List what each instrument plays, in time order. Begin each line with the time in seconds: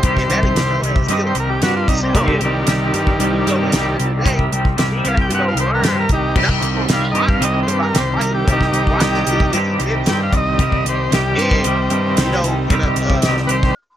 Already playing: transistor combo organ C5
0.03 picked electric bass C2, clean electric guitar C3 D#3 G3 C4 G4, kick, closed hi-hat
0.17 kick, snare
0.30 picked electric bass C2, clean electric guitar G3 C4 G4, closed hi-hat
0.43 kick
0.55 picked electric bass C2, clean electric guitar D#3 G3 C4 G4, snare, closed hi-hat
0.82 picked electric bass C2, clean electric guitar G3 C4 G4, closed hi-hat
0.96 kick
1.08 picked electric bass G2, clean electric guitar C3 D#3 G3 C4 G4, transistor combo organ D#5, closed hi-hat
1.26 transistor combo organ C5
1.35 picked electric bass C2, clean electric guitar G3 C4 G4, closed hi-hat
1.40 transistor combo organ A#4
1.50 transistor combo organ G4
1.60 picked electric bass G2, clean electric guitar D#3 G3 C4 G4, transistor combo organ F#4, snare, closed hi-hat
1.76 transistor combo organ F4
1.88 picked electric bass C2, transistor combo organ D#4, kick, closed hi-hat
2.03 transistor combo organ C4
2.13 picked electric bass C2, clean electric guitar C3 D#3 G3 C4 G4, transistor combo organ A#3, kick, closed hi-hat
2.28 transistor combo organ G3, kick
2.40 picked electric bass C2, clean electric guitar G3 C4 G4, closed hi-hat
2.45 transistor combo organ D#3 G3
2.67 picked electric bass C2, clean electric guitar D#3 G3 C4 G4, snare, closed hi-hat
2.93 picked electric bass G2, clean electric guitar G3 C4 G4, closed hi-hat
3.07 kick
3.19 picked electric bass C2, clean electric guitar C3 D#3 G3 C4 G4, closed hi-hat
3.45 picked electric bass G2, clean electric guitar G3 C4 G4, closed hi-hat
3.72 picked electric bass C2, clean electric guitar D#3 G3 C4 G4, snare, closed hi-hat
4.00 picked electric bass C2, closed hi-hat
4.24 picked electric bass C2, clean electric guitar C3 D#3 G3 C4 G4, kick, closed hi-hat
4.39 kick
4.51 picked electric bass C2, clean electric guitar G3 C4 G4, closed hi-hat
4.65 kick
4.77 picked electric bass C2, clean electric guitar D#3 G3 C4 G4, snare, closed hi-hat
5.04 picked electric bass C2, clean electric guitar G3 C4 G4, transistor combo organ F5, closed hi-hat
5.17 transistor combo organ G5, kick
5.30 picked electric bass G2, clean electric guitar C3 D#3 G3 C4 G4, closed hi-hat
5.34 transistor combo organ F#5
5.48 transistor combo organ F5
5.55 picked electric bass C2, clean electric guitar C4 G4, closed hi-hat
5.59 clean electric guitar G3, transistor combo organ C5
5.74 transistor combo organ A#4
5.82 picked electric bass G2, clean electric guitar D#3 G3 C4 G4, snare, closed hi-hat
5.88 transistor combo organ C5
6.00 transistor combo organ A#4
6.09 picked electric bass C2, transistor combo organ D#4, kick, closed hi-hat
6.14 transistor combo organ G4
6.33 picked electric bass C2, clean electric guitar C3 D#3 G3, string machine C4 D#4 G4 D#5, kick, crash
6.37 clean electric guitar C4 G4
6.49 kick
6.62 picked electric bass C2, clean electric guitar G3 C4 G4, closed hi-hat
6.89 picked electric bass C2, clean electric guitar D#3 G3 C4 G4, transistor combo organ F5, snare, closed hi-hat
7.11 picked electric bass G2, clean electric guitar C4 G4, transistor combo organ D#5, closed hi-hat
7.16 clean electric guitar G3
7.29 transistor combo organ F5, kick
7.40 picked electric bass C2, clean electric guitar C3 D#3 G3 C4 G4, closed hi-hat
7.44 transistor combo organ D#5
7.63 clean electric guitar G4, transistor combo organ C5
7.68 picked electric bass G2, clean electric guitar G3 C4, closed hi-hat
7.82 transistor combo organ A#4
7.93 picked electric bass C2, clean electric guitar D#3 G3 C4 G4, snare, closed hi-hat
8.00 transistor combo organ C5
8.19 picked electric bass C2, transistor combo organ A#4, closed hi-hat
8.34 transistor combo organ G4
8.46 picked electric bass C2, clean electric guitar C3 D#3 G3 C4 G4, kick, closed hi-hat
8.52 transistor combo organ D#4 G4
8.61 kick, snare
8.72 picked electric bass C2, clean electric guitar G3 C4 G4, closed hi-hat
8.87 kick
8.99 picked electric bass C2, clean electric guitar D#3 G3 C4 G4, snare, closed hi-hat
9.15 snare
9.26 picked electric bass C2, clean electric guitar G3 C4 G4, closed hi-hat
9.40 kick
9.53 picked electric bass G2, clean electric guitar C3 D#3 G3 C4 G4, closed hi-hat
9.79 picked electric bass C2, clean electric guitar G3 C4 G4, closed hi-hat
10.05 picked electric bass G2, clean electric guitar D#3 G3 C4 G4, snare, closed hi-hat
10.09 transistor combo organ G5
10.23 transistor combo organ F5
10.32 picked electric bass C2, transistor combo organ D5, kick, closed hi-hat
10.37 transistor combo organ D#5
10.58 picked electric bass C2, clean electric guitar C3 D#3 G3 C4 G4, kick, closed hi-hat
10.72 kick
10.85 picked electric bass C2, clean electric guitar G3 C4 G4, transistor combo organ C5, closed hi-hat
11.12 picked electric bass C2, clean electric guitar D#3 G3 C4 G4, transistor combo organ G4, snare, closed hi-hat
11.37 picked electric bass G2, clean electric guitar G3 C4 G4, transistor combo organ C4, closed hi-hat
11.51 kick
11.64 picked electric bass C2, clean electric guitar C3 D#3 G3 C4 G4, closed hi-hat
11.90 picked electric bass G2, clean electric guitar G3 C4 G4, closed hi-hat
12.17 picked electric bass C2, clean electric guitar D#3 G3 C4 G4, snare, closed hi-hat
12.32 snare
12.43 picked electric bass C2, closed hi-hat
12.70 picked electric bass C2, clean electric guitar C3 D#3 G3 C4 G4, kick, closed hi-hat
12.83 kick
12.96 picked electric bass C2, clean electric guitar G3 C4 G4, closed hi-hat
13.10 kick
13.22 picked electric bass C2, clean electric guitar D#3 G3 C4 G4, snare, closed hi-hat
13.37 snare
13.47 picked electric bass C2, clean electric guitar G3 C4 G4, transistor combo organ B4, closed hi-hat
13.52 transistor combo organ C5
13.63 kick, snare